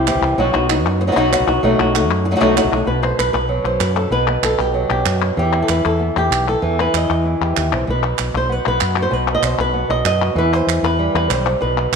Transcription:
0.06 E3 C4 E4 G4, clap
0.15 C2
0.22 C2
0.38 B1 B2 F#3 B3 D#4 F#4
0.53 B1 B3 D#4 F#4, clap
0.69 B3 D#4 F#4, clap
0.86 F#2, clap
1.01 muted nylon-string guitar stroke
1.07 F#3 B3 D#4 F#4
1.12 F#3 B3 D#4 F#4
1.16 B1 B2 F#3 B3 D#4 F#4
1.32 F#3 B3 D#4 F#4, clap
1.40 B1
1.47 B1 B3 D#4 F#4, clap
1.63 B1 B2 F#3 A3 D#4 F#4
1.79 B1 A3 D#4 F#4, clap
1.95 A3 D#4 F#4, clap
2.10 F#2, clap
2.25 muted nylon-string guitar stroke
2.31 F#3 A3 D#4 F#4
2.36 F#3 A3 D#4 F#4
2.40 B1 B2 F#3 A3 D#4 F#4
2.56 F#3 A3 D#4 F#4, clap
2.64 B1
2.72 B1 A3 D#4 F#4
2.86 B1 B2 B4
3.03 C5, clap
3.19 B1 B4, clap
3.33 B1 B4, clap
3.49 F#3
3.64 B1 C5, clap
3.80 F#2 B4, clap
3.96 A4, clap
4.11 B1 B2 B4
4.27 B3, clap
4.43 B1 A4, clap
4.59 B1 G4
4.74 F#3
4.90 B1 G4, clap
5.06 F#2 F#4, clap
5.22 clap
5.37 E2 E3 G4
5.53 E4, clap
5.62 A4
5.69 E2 B4, clap
5.85 E2 A4, clap
6.00 B3
6.16 E2 G4, clap
6.30 B1, clap
6.48 A4, clap
6.62 E2 E3
6.80 B4, clap
6.94 E2 D#5, clap
7.10 E2, clap
7.26 E4
7.41 E2 G4, clap
7.57 D#2 D#3, clap
7.72 B1 C3, clap
7.87 B1 B2 B4
8.03 clap
8.18 B1, clap
8.34 B1 C5, clap
8.49 B3 B4
8.66 B1 B4, clap
8.81 F#2, clap
8.96 F#4, clap
9.02 C5
9.11 B1 B2 B4
9.28 clap
9.35 D#5
9.42 B1 C5, clap
9.58 B1 B4, clap
9.74 B3
9.89 B1 D#5, clap
10.05 F#2 D#5, clap
10.22 F#4, clap
10.35 E2 E3 B4
10.53 C5, clap
10.67 E2, clap
10.83 E2 B4, clap
10.99 G3
11.15 E2 B4, clap
11.30 B1 D#3 C5, clap
11.46 C3
11.61 B1 B2 B4
11.78 B3, clap
11.92 B1

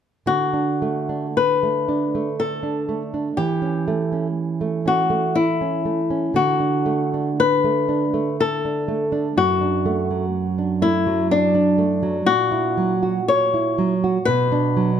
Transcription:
0.26 D3 F#4
0.54 D4
0.82 A3
1.09 D4
1.37 B4
1.63 A3
1.89 D4
2.15 A3
2.40 A4
2.63 D4
2.89 A3
3.14 D4
3.37 E3 G4
3.62 C#4
3.88 A3
4.12 C#4
4.61 A3
4.86 C#4 F#4
5.10 A3
5.35 E4
5.61 C#4
5.85 A3
6.10 C#4
6.34 D3 F#4
6.60 D4
6.86 A3
7.14 D4
7.40 B4
7.64 A3
7.89 D4
8.14 A3
8.40 A4
8.65 D4
8.88 A3
9.12 D4
9.37 F#2 F#4
9.61 D4
9.86 A3
10.11 F#3
10.58 D4
10.82 A3 E4
11.07 F#3
11.31 D4
11.54 D4
11.78 A3
12.03 F#3
12.26 A#2 F#4
12.52 E4
12.77 F#3
13.03 F#4
13.28 C#5
13.54 E4
13.78 F#3
14.04 F#4
14.25 B2 B4
14.52 D4
14.77 F#3

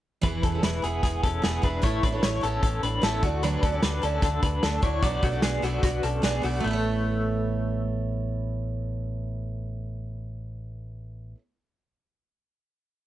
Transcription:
0.21 E1 E3 B3 E4 G#4 B4, kick, closed hi-hat
0.43 E1 C#4 A4, kick, closed hi-hat
0.52 E4 G#4 B4
0.63 E1 E4 B4, snare, closed hi-hat
0.82 E1 B3 E4 G#4 B4, closed hi-hat
1.03 E1 B3 G#4, kick, snare, closed hi-hat
1.23 E1 C#4 A4, kick, closed hi-hat
1.42 E1 B3 E4 G#4 B4, snare, closed hi-hat
1.62 E1 B3 D4 E4 G#4 B4, kick, closed hi-hat
1.82 A1 A3 B3 E4 A4 C#5, kick, closed hi-hat
2.03 A1 D4 B4, kick, closed hi-hat
2.12 E4 A4 C#5
2.23 A1 E4 C#5, snare, closed hi-hat
2.41 A1 B3 C#4 E4 A4 C#5, closed hi-hat
2.63 A1 C#4 A4, kick, closed hi-hat
2.83 A1 D4 B4, closed hi-hat
3.01 A1 B3 C#4 E4 A4 C#5, snare, closed hi-hat
3.23 D2 A3 D4 F#4 D5, kick, closed hi-hat
3.43 D3 F#3 A3 D4 F#4 B4 D5, closed hi-hat
3.63 D2 C#4 A4, kick, closed hi-hat
3.72 A3 D4 F#4 D5
3.83 D2 D4 B4, snare, closed hi-hat
4.02 D2 A3 C#4 D4 F#4 A4 D5, closed hi-hat
4.22 D2 D4 A4, kick, snare, closed hi-hat
4.43 D2 D4 B4, kick, closed hi-hat
4.63 D2 A3 D4 F#4 A4 D5, snare, closed hi-hat
4.82 D2 A3 D4 E4 F#4 C#5 D5, kick, closed hi-hat
5.02 B1 B2 F#3 B3 D4 F#4 D5, kick, closed hi-hat
5.23 B1 A3 F#4, kick, closed hi-hat
5.32 B3 D4 F#4 D5
5.42 B1 B3 G#4, snare, closed hi-hat
5.62 B1 A3 B3 D4 F#4 D5, closed hi-hat
5.83 B1 B3 F#4, kick, snare, closed hi-hat
6.03 B1 C#4 A4, closed hi-hat
6.22 B1 B3 D4 F#4 G#4 D5, snare, closed hi-hat
6.42 B1 A3 B3 D4 F#4 D5, open hi-hat
6.60 A3
6.64 A1 B3 E4
6.71 A4 C#5

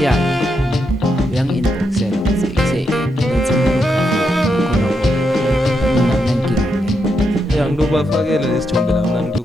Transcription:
Already playing: F3 F4 F5
0.10 C3 F3 G#3 C4 G#4, kick, ride bell, shekere
0.41 D#3 F3 G#3 C4 G#4, snare, ride bell, shekere
0.58 C3, kick
0.72 D3, snare, ride bell, high conga, shekere
0.89 kick, high conga
1.02 C3 F3 G#3 C4 G#4, muted clean electric guitar stroke, open hi-hat, low conga, shekere
1.18 G3, kick, snare, ride bell
1.32 C3, ride bell, high conga, shekere
1.49 F3
1.64 F3 G#3 C4, kick, ride bell, high conga, shekere
1.80 G3, snare, ride bell
1.95 G#3 C4, ride bell, high conga, shekere
2.12 F3 G#3 C4, snare
2.25 F3 G3 G#3 G#4, kick, ride bell, high conga, low conga, shekere
2.43 snare
2.57 C3 D#3 F3 A#3 C4 D4 G4 C5, kick, ride bell, shekere
2.87 A#2 D#3 A#3 D4 G4, snare, ride bell, shekere
2.91 A#3 A#4
3.05 C3
3.18 C3 D3, ride bell, high conga, shekere
3.22 C4 C5
3.35 kick, high conga
3.49 C3 D#3 F3 A#3 D4 G4, snare, open hi-hat, high conga, low conga, shekere
3.66 G3, kick, snare, ride bell
3.81 C3 D#3 D#4 D#5, ride bell, high conga, shekere
3.98 F3 A#3 D4 G4
4.11 D#3 A#3 D4 F4 G4, snare, ride bell, high conga, shekere
4.28 F3, snare, ride bell
4.43 A#2 A#4, ride bell, high conga, shekere
4.47 A#3
4.59 D#3 A#3 D4, snare, high conga
4.72 G2 C3 D#3 G3 A#3 D4 G4, kick, ride bell, high conga, low conga, shekere
4.76 C4 C5
4.90 snare
5.03 C3 F3 G#3 C4 G#4, kick, ride bell, high conga, shekere
5.35 D#3 F3 G#3 C4 G#4, snare, ride bell, shekere
5.51 C3, kick, snare
5.65 D3, snare, ride bell, high conga, shekere
5.81 kick, high conga
5.95 C3 F3 G#3 C4 G#4, open hi-hat, high conga, low conga, shekere
6.12 muted clean electric guitar stroke, kick, snare, ride bell
6.26 C3, ride bell, high conga, shekere
6.44 F3 G#3 C4 G#4
6.57 F3 G#3 C4 G#4, kick, ride bell, high conga, shekere
6.72 G3, snare, ride bell
6.88 G#3 C4, ride bell, high conga, shekere
7.04 F3 G#3 C4, snare, high conga
7.18 F3 G3 G#3 C4 G#4, kick, ride bell, low conga, shekere
7.34 snare, low conga
7.49 C3 D#3 A#3 D4 G4, kick, closed hi-hat, high conga, shekere
7.66 D#3
7.80 C3 D#3 A#3 D4 G4 D5, kick, snare, closed hi-hat, shekere
7.96 G2 D3, closed hi-hat
8.09 C5 D5, closed hi-hat, high conga, shekere
8.14 D#5
8.28 A#3 D4 G4, snare, high conga
8.42 D#3 A#3 D4 D#4 G4 C5, closed hi-hat, low conga, shekere
8.59 A#3 G4, muted clean electric guitar stroke, closed hi-hat
8.72 F3 C5, closed hi-hat, high conga, shekere
8.77 D#5
8.89 F3, kick
9.04 D#3 A#3 D4 G4, closed hi-hat, high conga, shekere
9.20 D#3, snare
9.34 G2, closed hi-hat, high conga

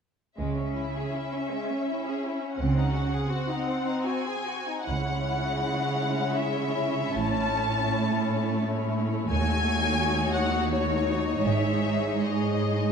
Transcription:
0.38 C#2 C#3 G#3 C#4 E5
0.58 C#4
0.77 E4
0.96 G#4
1.14 E4
1.33 C#4
1.52 G#3
1.70 C#4
1.89 E4
2.07 G#4
2.24 E4
2.41 C#4
2.58 C#2 C#3 C4 F#5
2.75 D#4
2.94 F#4
3.10 G#4
3.29 C4 F#4
3.48 D#4
3.67 C4
3.86 D#4
4.06 F#4 G#5
4.26 G#4
4.47 F#4
4.67 D#4
4.86 C#2 C#3 G#3 C#4 E4 C#5 F#5
6.36 E5
7.16 A1 A2 A3 A5
9.30 D#2 D#4 F#4 C#5 G#5
10.35 F#5
10.70 C#5
11.44 G#1 G#2 G#3 G#4 E5
12.24 D#5

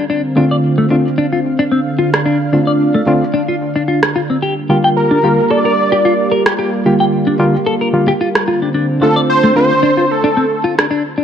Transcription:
Already playing: D3 C4 F5
0.10 D4
0.36 D3 A3 C4 D4 F4
0.51 D5
0.78 A3
0.90 D3 A3 C4 D4 F4
1.18 D4
1.33 F4
1.59 D4
1.72 C4
1.99 D4 F4
2.13 D4, cross-stick
2.26 D4
2.53 D3 A3 C4 D4 F4
2.67 D5
2.94 A3
3.06 D3 A3 C4 D4 F4
3.34 D4
3.48 F4
3.76 D4
3.88 F4
4.03 cross-stick
4.16 F4
4.30 C4
4.42 G3 A#3 F4 G4
4.69 D3 G3 A#3 F4 G4
4.84 G5
4.97 A#4
5.11 D4
5.23 D3 G3 A#3 F4 G4
5.51 A4 D5
5.65 A#4
5.92 G4
6.05 F4
6.32 A#4
6.46 G4, cross-stick
6.59 G4
6.85 D3 G3 A#3 F4 G4
7.00 G5
7.27 D4
7.39 D3 G3 A#3 F4 G4
7.66 A4
7.81 A#4
7.93 D3 G3 A#3 F4
8.08 G4
8.21 F4
8.35 cross-stick
8.48 D3 C4 F4
8.62 D4
8.74 D4
9.01 D3 A3 C4 D4 F4 A4
9.16 D5
9.29 C5
9.43 A3
9.55 D3 A3 C4 D4 F4 C5
9.83 D4
9.97 F4
10.11 A4
10.24 D4
10.37 C4
10.64 F4
10.78 D4, cross-stick
10.91 D4
11.18 D4

